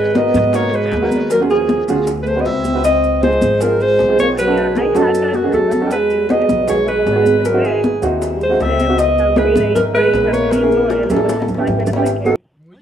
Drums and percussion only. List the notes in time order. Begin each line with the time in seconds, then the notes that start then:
0.15 high bongo, high conga, maracas
0.34 high bongo, high conga, low conga, maracas
0.53 high bongo, high conga, maracas
0.73 high conga, maracas
0.92 high bongo, low bongo, high conga, maracas
1.11 high bongo, high conga, maracas
1.30 high bongo, high conga, maracas
1.50 high conga, maracas
1.69 high bongo, high conga, maracas
1.88 high bongo, high conga, maracas
2.07 high bongo, high conga, maracas
2.26 high bongo, high conga, maracas
2.45 high bongo, low bongo, high conga, maracas
2.65 high bongo, high conga, maracas
2.84 high bongo, maracas
3.04 high bongo, high conga, maracas
3.23 high bongo, high conga, maracas
3.42 high bongo, high conga, low conga, maracas
3.61 high bongo, high conga, maracas
3.81 high conga, maracas
3.99 high bongo, low bongo, high conga, maracas
4.18 high bongo, high conga, maracas
4.37 high bongo, maracas
4.57 high conga, maracas
4.75 high bongo, high conga, maracas
4.95 high bongo, high conga, maracas
5.15 high conga, maracas
5.33 low bongo, high conga, maracas
5.52 low bongo, high conga, maracas
5.71 low bongo, high conga, maracas
5.91 high bongo, high conga, maracas
6.10 high bongo, high conga, maracas
6.29 high bongo, high conga, maracas
6.48 high bongo, high conga, low conga, maracas
6.68 high bongo, high conga, low conga, maracas
6.88 high conga, maracas
7.07 high bongo, low bongo, high conga, maracas
7.26 high bongo, high conga, maracas
7.45 high bongo, high conga, maracas
7.64 high conga, maracas
7.84 high bongo, high conga, maracas
8.03 high conga, maracas
8.22 high bongo, high conga, maracas
8.41 high bongo, high conga, maracas
8.60 high bongo, low bongo, high conga, maracas
8.79 high conga, maracas
8.98 high bongo, high conga, maracas
9.18 high bongo, high conga, maracas
9.36 high bongo, high conga, maracas
9.56 high conga, low conga, maracas
9.75 high bongo, high conga, low conga, maracas
9.94 high conga, maracas
10.13 high bongo, low bongo, high conga, maracas
10.33 high bongo, high conga, maracas
10.51 high bongo, high conga, maracas
10.71 high conga, maracas
10.90 high bongo, maracas
11.03 high bongo
11.10 low conga, maracas
11.16 high bongo
11.29 high bongo, maracas
11.42 low bongo
11.48 low conga, maracas
11.54 low bongo
11.67 low bongo, low conga, maracas
11.80 low bongo
11.86 low conga, maracas
11.93 low bongo
12.06 high bongo, high conga, maracas
12.25 high bongo, high conga, maracas